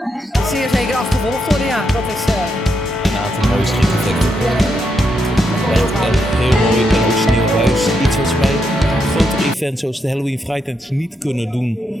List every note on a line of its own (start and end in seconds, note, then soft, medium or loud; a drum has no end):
0.35 0.55 A2 medium
0.35 0.55 E3 medium
0.35 0.55 A3 medium
0.35 0.54 C#4 medium
0.35 0.53 A4 medium
0.35 kick medium
0.35 closed hi-hat medium
0.53 1.89 A2 medium
0.53 0.72 E3 medium
0.53 0.73 A3 medium
0.53 0.73 C#4 medium
0.53 0.74 A4 medium
0.53 closed hi-hat medium
0.72 1.50 E3 medium
0.72 0.94 A3 medium
0.72 0.94 C#4 medium
0.72 0.92 A4 medium
0.72 kick medium
0.72 snare medium
0.72 closed hi-hat medium
0.92 1.33 A3 soft
0.92 1.31 C#4 medium
0.92 1.30 A4 medium
0.92 closed hi-hat medium
1.11 kick loud
1.11 closed hi-hat medium
1.31 1.52 A3 medium
1.31 1.51 C#4 medium
1.31 1.53 A4 medium
1.31 closed hi-hat soft
1.50 1.89 E3 medium
1.50 1.73 A3 medium
1.50 1.71 C#4 medium
1.50 1.70 A4 medium
1.50 kick medium
1.50 snare loud
1.50 closed hi-hat medium
1.70 1.91 A3 soft
1.70 1.90 C#4 medium
1.70 1.91 A4 medium
1.70 closed hi-hat medium
1.89 2.11 A2 medium
1.89 2.09 E3 medium
1.89 2.10 A3 medium
1.89 2.09 C#4 medium
1.89 2.09 A4 medium
1.89 kick loud
1.89 closed hi-hat medium
2.09 2.49 A2 medium
2.09 2.28 E3 medium
2.09 2.30 A3 medium
2.09 2.30 C#4 medium
2.09 2.31 A4 medium
2.09 closed hi-hat medium
2.27 2.67 E3 medium
2.27 2.50 A3 medium
2.27 2.48 C#4 medium
2.27 kick medium
2.27 snare medium
2.27 closed hi-hat medium
2.32 2.48 A4 medium
2.47 2.88 A3 medium
2.47 2.86 C#4 medium
2.47 2.86 A4 medium
2.47 closed hi-hat medium
2.66 kick loud
2.66 closed hi-hat medium
2.86 3.06 A3 medium
2.86 3.06 C#4 medium
2.86 3.08 A4 medium
2.86 closed hi-hat medium
3.05 3.43 E3 medium
3.05 3.26 A3 medium
3.05 3.25 C#4 medium
3.05 3.24 A4 medium
3.05 kick loud
3.05 snare loud
3.05 closed hi-hat medium
3.24 3.44 A3 soft
3.24 3.43 C#4 medium
3.24 3.45 A4 medium
3.24 closed hi-hat medium
3.44 3.79 B1 loud
3.44 3.65 B2 medium
3.44 3.64 F#3 medium
3.44 3.64 B3 medium
3.44 3.63 D4 loud
3.44 3.62 F#4 medium
3.44 kick loud
3.44 closed hi-hat medium
3.63 4.98 B2 medium
3.63 3.81 F#3 medium
3.63 3.82 B3 medium
3.63 3.83 D4 medium
3.63 3.83 F#4 medium
3.63 closed hi-hat medium
3.82 4.08 A1 medium
3.82 4.59 F#3 medium
3.82 4.03 B3 medium
3.82 4.02 D4 medium
3.82 4.01 F#4 medium
3.82 kick loud
3.82 snare loud
3.82 closed hi-hat medium
4.01 4.38 A3 medium
4.01 4.41 B3 soft
4.01 4.40 D4 medium
4.01 4.39 F#4 medium
4.01 closed hi-hat medium
4.10 4.28 E2 medium
4.21 5.16 F#3 medium
4.21 kick loud
4.21 closed hi-hat medium
4.38 4.57 B1 medium
4.38 5.35 A3 medium
4.38 4.60 D4 medium
4.38 4.60 F#4 medium
4.38 closed hi-hat medium
4.42 4.59 B3 medium
4.59 4.97 F#3 medium
4.59 4.81 B3 medium
4.59 4.80 D4 medium
4.59 4.79 F#4 medium
4.59 kick loud
4.59 snare loud
4.59 closed hi-hat medium
4.79 4.98 B3 medium
4.79 4.99 D4 medium
4.79 4.99 F#4 medium
4.79 closed hi-hat medium
4.98 5.33 B1 medium
4.98 5.19 B2 medium
4.98 5.18 F#3 medium
4.98 5.18 B3 medium
4.98 5.17 D4 medium
4.98 5.16 F#4 medium
4.98 kick loud
4.98 closed hi-hat medium
5.18 5.57 B2 medium
5.18 5.36 F#3 medium
5.18 5.36 B3 medium
5.18 5.38 D4 medium
5.18 5.38 F#4 medium
5.18 closed hi-hat medium
5.37 5.63 A1 medium
5.37 5.75 F#3 medium
5.37 5.56 B3 medium
5.37 5.54 D4 medium
5.37 5.53 F#4 medium
5.37 kick medium
5.37 snare loud
5.37 closed hi-hat medium
5.55 5.93 A3 medium
5.55 5.94 B3 medium
5.55 5.93 D4 medium
5.55 5.92 F#4 medium
5.55 closed hi-hat medium
5.66 5.83 E2 medium
5.76 6.51 F#3 medium
5.76 kick medium
5.76 closed hi-hat medium
5.93 6.11 B1 medium
5.93 6.51 A3 medium
5.93 6.12 B3 medium
5.93 6.13 D4 medium
5.93 6.13 F#4 medium
5.93 closed hi-hat medium
6.12 6.50 F#3 medium
6.12 6.32 B3 medium
6.12 6.31 D4 medium
6.12 6.30 F#4 medium
6.12 kick loud
6.12 snare medium
6.31 6.51 B3 medium
6.31 6.50 D4 medium
6.31 6.50 F#4 medium
6.31 floor tom medium
6.50 6.69 A1 medium
6.50 6.89 A2 medium
6.50 6.89 E3 medium
6.50 6.89 A3 medium
6.50 6.90 C#4 medium
6.50 6.91 E4 medium
6.50 6.91 A4 medium
6.50 kick loud
6.50 crash medium
6.56 7.26 A4 medium
6.71 7.34 A2 medium
6.71 closed hi-hat medium
6.90 7.07 A2 medium
6.90 7.08 E3 medium
6.90 7.08 A3 medium
6.90 7.09 C#4 medium
6.90 7.10 E4 medium
6.90 7.09 A4 medium
6.90 kick loud
6.90 snare loud
7.07 7.25 A2 medium
7.07 7.26 E3 medium
7.07 7.27 A3 medium
7.07 7.27 C#4 medium
7.07 7.28 E4 medium
7.07 7.28 A4 medium
7.07 closed hi-hat medium
7.26 7.65 A2 medium
7.26 7.65 E3 medium
7.26 7.66 A3 medium
7.26 7.66 C#4 loud
7.26 7.66 E4 medium
7.26 7.67 A4 medium
7.26 7.48 E5 medium
7.26 kick loud
7.39 7.64 A1 medium
7.48 7.68 C#5 loud
7.48 closed hi-hat medium
7.66 7.83 A2 medium
7.66 7.75 A2 medium
7.66 7.84 E3 medium
7.66 7.85 A3 medium
7.66 7.85 C#4 medium
7.66 7.87 E4 medium
7.66 7.87 A4 medium
7.66 7.87 B4 medium
7.66 kick loud
7.66 snare loud
7.84 7.94 A1 medium
7.84 8.03 A2 medium
7.84 8.04 E3 medium
7.84 8.05 A3 medium
7.84 8.04 C#4 medium
7.84 8.06 E4 medium
7.84 7.91 A4 medium
7.84 8.05 A4 medium
7.84 snare medium
7.84 closed hi-hat medium
8.04 8.14 A1 loud
8.04 8.42 A2 medium
8.04 8.43 E3 medium
8.04 8.44 A3 loud
8.04 8.44 C#4 medium
8.04 8.43 E4 medium
8.04 8.62 G#4 medium
8.04 8.45 A4 medium
8.04 kick loud
8.25 8.42 E2 medium
8.25 closed hi-hat medium
8.43 8.62 A2 medium
8.43 8.63 E3 medium
8.43 8.64 A3 medium
8.43 8.63 C#4 medium
8.43 8.63 E4 medium
8.43 8.64 A4 medium
8.43 kick loud
8.43 snare medium
8.62 8.80 A2 medium
8.62 8.81 E3 medium
8.62 8.82 A3 medium
8.62 8.82 C#4 medium
8.62 8.81 E4 medium
8.62 8.82 A4 medium
8.62 closed hi-hat medium
8.81 9.18 A2 medium
8.81 9.19 E3 medium
8.81 9.20 A3 loud
8.81 9.19 C#4 loud
8.81 9.18 E4 medium
8.81 9.21 A4 loud
8.81 kick loud
8.91 9.09 C#2 medium
9.00 closed hi-hat medium
9.19 9.36 A2 medium
9.19 9.37 E3 medium
9.19 9.38 A3 medium
9.19 9.38 C#4 medium
9.19 9.37 E4 medium
9.19 9.39 A4 medium
9.19 kick loud
9.19 snare loud
9.38 9.54 A2 medium
9.38 9.54 E3 medium
9.38 9.54 A3 medium
9.38 9.54 C#4 medium
9.38 9.54 E4 medium
9.38 9.54 A4 medium
9.38 snare medium
9.38 closed hi-hat medium